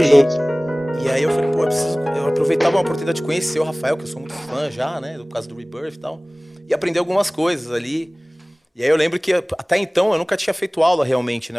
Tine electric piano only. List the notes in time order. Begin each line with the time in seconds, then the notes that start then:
Already playing: D#3 B4
0.00 B3 G#4 B4
0.65 D#3 B3 G#4 B4
1.25 D#3 B3 G#4 B4
1.56 D#3 B3 G#4 B4
2.24 D#3 B3 G#4 B4
2.78 D#3
2.83 A#3
2.88 F#4
2.93 A#4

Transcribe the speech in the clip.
E, e aí eu falei, pô, eu preciso. Eu aproveitava uma oportunidade de conhecer o Rafael, que eu sou muito fã já, né? Do caso do Rebirth e tal. E aprender algumas coisas ali. E aí eu lembro que até então eu nunca tinha feito aula realmente, né?